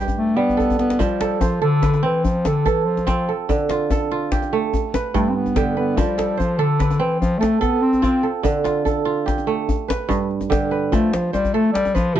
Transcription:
Already playing: G2 F4 G4 A4 B4
0.08 djembe bass
0.16 A3, djembe slap
0.29 djembe slap
0.36 G3 B3
0.49 djembe bass
0.57 A4, djembe bass
0.70 djembe bass
0.79 B3, djembe slap
0.90 djembe slap
0.99 F3 G3, djembe tone, djembe bass
1.11 djembe slap
1.21 A4, djembe slap
1.40 F3 C5, djembe tone, djembe bass
1.62 D3 A4
1.82 B4, djembe slap, djembe bass
1.94 djembe tone
2.03 E3 C4
2.15 djembe slap
2.24 F3, djembe bass
2.35 djembe slap
2.45 D3 A4, djembe slap, djembe tone
2.66 E3 A4, djembe slap, djembe bass
2.85 F3
2.97 djembe slap, djembe tone
3.07 C4 F4, djembe slap, djembe bass
3.29 A4
3.49 D3, djembe tone, djembe bass
3.69 F4, djembe slap
3.91 A4, djembe tone, djembe bass
4.11 F4
4.32 G4, djembe slap, djembe bass
4.42 djembe tone
4.52 A3, djembe slap
4.64 djembe slap
4.74 djembe bass
4.84 djembe slap
4.94 B4, djembe slap, djembe tone
5.14 G2 A3, djembe slap, djembe bass
5.29 C4
5.36 B3
5.46 djembe slap, djembe tone
5.56 D3 G4, djembe slap, djembe bass
5.77 B3 B4
5.97 F3 G3, djembe tone, djembe bass
6.18 A4, djembe slap
6.37 F3 C5, djembe bass
6.58 D3 A4
6.79 B4, djembe slap, djembe bass
6.91 djembe tone
6.99 E3 C4
7.12 djembe slap
7.20 F3, djembe bass
7.33 djembe slap
7.39 A3 A4, djembe slap, djembe tone
7.61 B3 A4, djembe slap, djembe bass
7.82 C4
7.93 djembe slap, djembe tone
8.02 C4 F4, djembe bass
8.23 A4
8.43 D3, djembe tone, djembe bass
8.64 F4, djembe slap
8.85 A4, djembe bass
9.05 F4
9.17 djembe slap
9.26 G4, djembe slap, djembe bass
9.38 djembe slap, djembe tone
9.47 A3
9.69 djembe bass
9.88 B4, djembe slap, djembe tone
10.09 G2, djembe bass
10.21 djembe slap
10.31 djembe slap
10.41 djembe slap, djembe tone
10.50 D3 G4, djembe slap, djembe bass
10.71 B4
10.92 F3 A3, djembe slap, djembe tone, djembe bass
11.13 F3, djembe slap
11.33 G3 C5, djembe slap, djembe tone
11.45 djembe slap, djembe bass
11.54 A3 A4
11.65 djembe slap
11.73 G3, djembe slap
11.85 djembe tone
11.94 F3 B4, djembe bass
12.15 C3 F3 F4

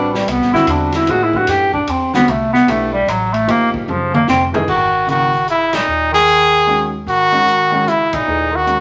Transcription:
Already playing: A1 G3 C4 D4 F#4 B4
0.14 G3, snare
0.27 C2 B3, hi-hat pedal, ride
0.40 A1, snare
0.53 G1 D3 G3 C4 E4 F#4, snare
0.67 E2 D4, hi-hat pedal, ride
0.92 E4, snare, ride
1.07 A2 F3 A#3 D#4 F#4 G#4, ride
1.23 E4
1.33 E3 A3 D4 F#4 G4, kick
1.47 F#2 G4, snare, hi-hat pedal, ride
1.73 D4, kick
1.87 E2 C4, ride
2.14 D3 G3 B3 C4 F#4, snare
2.26 C2 A3, ride
2.53 B3, snare
2.67 B1 E3 A3 D4 G4, hi-hat pedal, ride
2.93 G3
3.07 A1 F#3, hi-hat pedal, ride
3.33 A3, ride
3.47 G1 F3 A#3 D#4 G4, ride
3.72 C#3, muted upright bass stroke, kick
3.88 F#1 F3, high tom
4.14 A#3, mid tom
4.27 F1 C4, snare, hi-hat pedal
4.53 E3 A3 D#4 G#4, floor tom
4.67 G#1 D#3 F#4, kick, crash
5.07 C#3 D#3 F#3 A#3 E4, closed hi-hat
5.11 F#4
5.33 open hi-hat
5.46 C#3 E4, closed hi-hat
5.73 A#2 D#4, snare, ride
5.88 D#2
6.12 D#3 G#4, snare
6.27 closed hi-hat
6.53 open hi-hat
6.67 D#3 G#3 C#4 F#4, open hi-hat
7.06 G#1 D#3 F#4, open hi-hat
7.32 D#3 G#3 C#4 F#4
7.48 closed hi-hat
7.71 D#3 G#3 C#4 F#4
7.88 C#3 E4, closed hi-hat
8.13 A#2 D#4, muted upright bass stroke, kick, ride
8.27 D#2 E3 A3 D#4 G#4
8.51 D#3
8.56 F#4
8.66 D#3 G#3 C#4 F#4, closed hi-hat

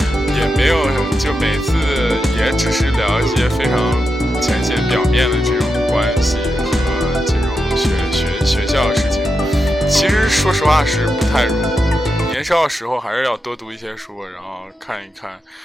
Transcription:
0.00 G1 A4, kick, snare, closed hi-hat
0.14 B3 D4 G4, closed hi-hat
0.28 G1 D3 G4, closed hi-hat
0.42 B3 D4 G4 D5, closed hi-hat
0.56 G1 D3, kick, closed hi-hat
0.70 A5, closed hi-hat
0.84 G1 D3, closed hi-hat
0.98 B3 D4 G4 B5, closed hi-hat
1.12 G1 D3 G4, kick, snare, closed hi-hat
1.26 B3 D4 G4 G6, closed hi-hat
1.40 G1 D3, closed hi-hat
1.54 closed hi-hat
1.68 A1 E3 C4 E4 A4, kick, closed hi-hat
1.82 A3, closed hi-hat
1.96 A1 E3, closed hi-hat
2.10 C4 E4 A4, closed hi-hat
2.24 A1 A4, kick, snare, closed hi-hat
2.38 C4 E4 A4, closed hi-hat
2.52 A1 E3, closed hi-hat
2.66 C4 E4 A4 E5, closed hi-hat
2.80 A1 E3 A4, kick, closed hi-hat
2.94 A5, closed hi-hat
3.08 A1 E3, closed hi-hat
3.22 C4 E4 A4 C6, closed hi-hat
3.36 A1 E3, kick, snare, closed hi-hat
3.50 C4 E4 A4 A6, closed hi-hat
3.64 B1 D3 B3 D4 F#4 B4, closed hi-hat
3.78 closed hi-hat
3.92 D3 A4, kick, closed hi-hat
4.06 F#3, closed hi-hat
4.20 B1 D3, closed hi-hat
4.34 B3 D4 F#4, closed hi-hat
4.48 B1 G4, kick, snare, closed hi-hat
4.62 B3 D4 E4, closed hi-hat
4.76 B1 D3 F#4, closed hi-hat
4.90 B3 D4 F#4 D5, closed hi-hat
5.04 B1 D3, kick, closed hi-hat
5.18 F#5, closed hi-hat
5.32 B1 D3, closed hi-hat
5.46 B3 D4 F#4 B5, closed hi-hat
5.60 B1 D3 D5, kick, snare, closed hi-hat
5.74 B3 D4 F#4 F#6, closed hi-hat
5.89 B1 D3, closed hi-hat
6.02 closed hi-hat
6.17 E1 E3 B3 E4 G4 B4, kick, closed hi-hat
6.31 G3, closed hi-hat
6.44 E1 E3, closed hi-hat
6.59 B3 E4 G4, closed hi-hat
6.66 C5
6.73 E1 B4, kick, snare, closed hi-hat
6.87 B3 E4 G4, closed hi-hat
7.01 E1 E3, closed hi-hat
7.15 B3 E4 G4 E5, closed hi-hat
7.29 E1 E3 A4, kick, closed hi-hat
7.43 G5, closed hi-hat
7.57 E1 E3 G4, closed hi-hat
7.71 B3 E4 G4 B5, closed hi-hat
7.85 E1 E3 G4, kick, snare, closed hi-hat
7.99 B3 E4 G4 G6, closed hi-hat
8.13 E1 E3 B4, closed hi-hat
8.27 closed hi-hat
8.41 G1 D3 B3 D4 G4, kick, closed hi-hat
8.55 A3, closed hi-hat
8.69 G1 D3 D5, closed hi-hat
8.83 B3 D4 G4, closed hi-hat
8.97 G1 D5, kick, snare, closed hi-hat
9.11 B3 D4 G4, closed hi-hat
9.25 G1 D3 E5, closed hi-hat
9.39 B3 D4 G4 D5, closed hi-hat
9.53 G1 D3 D5, kick, closed hi-hat
9.67 A5, closed hi-hat
9.81 G1 D3, closed hi-hat
9.95 B3 D4 G4 B5, closed hi-hat
10.09 G1 D3 G4, kick, snare, closed hi-hat
10.23 B3 D4 G4 G6, closed hi-hat
10.37 G1 D3, closed hi-hat
10.51 closed hi-hat
10.65 A1 E3 C4 E4 A4 B4, kick, closed hi-hat
10.79 A3, closed hi-hat
10.93 A1 E3, closed hi-hat
11.07 C4 E4 A4, closed hi-hat
11.21 A1 B4, kick, snare, closed hi-hat
11.35 C4 E4 A4, closed hi-hat
11.49 A1 E3, closed hi-hat
11.63 C4 E4 A4 E5, closed hi-hat
11.77 A1 E3 B4, kick, closed hi-hat
11.91 A5, closed hi-hat
12.05 A1 E3 A4, closed hi-hat
12.19 C4 E4 A4 C6, closed hi-hat

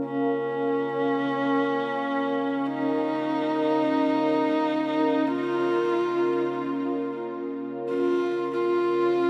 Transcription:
Already playing: C#4 A#4 F5
0.04 C#4
2.66 D#4
5.27 F4
7.88 F4
8.53 F4

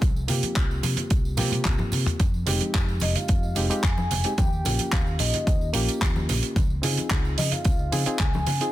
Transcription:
0.01 C2, kick, closed hi-hat, tambourine, high conga
0.16 tambourine
0.28 C3 A#3 C4 F4 G4, open hi-hat, tambourine, low conga
0.43 muted fingered electric bass stroke, closed hi-hat, tambourine, high conga
0.56 C2, kick, clap, closed hi-hat, tambourine
0.71 tambourine
0.83 C3, open hi-hat, tambourine, high conga
0.97 closed hi-hat, tambourine, low conga
1.10 C2, kick, closed hi-hat, tambourine
1.25 tambourine
1.37 C3 A#3 C4 F4 G4, open hi-hat, high tom, tambourine, high conga
1.51 closed hi-hat, high tom, tambourine
1.65 C2, kick, clap, closed hi-hat, mid tom, tambourine
1.78 mid tom, tambourine, high conga
1.92 C3, open hi-hat, tambourine, low conga
2.06 closed hi-hat, mid tom, tambourine
2.19 F2, kick, closed hi-hat, tambourine, high conga
2.34 tambourine
2.46 F1 G#3 C4 D#4 G4, open hi-hat, tambourine, low conga
2.60 muted fingered electric bass stroke, closed hi-hat, tambourine, high conga
2.74 F2, kick, clap, closed hi-hat, tambourine
2.88 tambourine
3.00 F1 D#5, open hi-hat, tambourine, high conga
3.15 F5, closed hi-hat, tambourine, low conga
3.28 F2, kick, closed hi-hat, tambourine
3.43 tambourine
3.55 F1 G#3 C4 D#4 G4, open hi-hat, tambourine, high conga
3.69 G#3 C4 D#4 G4, muted fingered electric bass stroke, closed hi-hat, tambourine
3.83 F2 G#5, kick, clap, closed hi-hat, tambourine
3.97 tambourine, high conga
4.11 F1, open hi-hat, tambourine, low conga
4.24 G#3 C4 D#4 G4, closed hi-hat, tambourine
4.38 D#2 G5, kick, closed hi-hat, tambourine, high conga
4.53 tambourine
4.64 A#1 A#3 C#4 F4 G4, open hi-hat, tambourine, low conga
4.79 muted fingered electric bass stroke, closed hi-hat, tambourine, high conga
4.92 D#2 F5, kick, clap, closed hi-hat, tambourine
5.07 tambourine
5.19 A#1 D#5, open hi-hat, tambourine, high conga
5.33 closed hi-hat, tambourine, low conga
5.47 D#2, kick, closed hi-hat, tambourine
5.61 tambourine
5.73 A#1 A#3 C#4 F4 G4, open hi-hat, tambourine, high conga
5.88 muted fingered electric bass stroke, closed hi-hat, tambourine
6.01 D#2, kick, clap, closed hi-hat, tambourine
6.16 tambourine, high conga
6.29 A#1, open hi-hat, tambourine, low conga
6.43 closed hi-hat, tambourine
6.56 C#2, kick, closed hi-hat, tambourine, high conga
6.70 tambourine
6.82 C#3 C4 D#4 F4 G#4, open hi-hat, tambourine, low conga
6.97 muted fingered electric bass stroke, closed hi-hat, tambourine, high conga
7.11 C#2, kick, clap, closed hi-hat, tambourine
7.25 tambourine
7.38 C#3 D#5, open hi-hat, tambourine, high conga
7.51 F5, closed hi-hat, tambourine, low conga
7.64 C#2, kick, closed hi-hat, tambourine
7.79 tambourine
7.92 C#3 C4 D#4 F4 G#4, open hi-hat, tambourine, high conga
8.06 C4 D#4 F4 G#4, muted fingered electric bass stroke, closed hi-hat, tambourine
8.19 C#2 G#5, kick, clap, closed hi-hat, tambourine
8.33 tambourine, high conga
8.47 C#3, open hi-hat, tambourine, low conga
8.61 C4 D#4 F4 G#4, closed hi-hat, tambourine

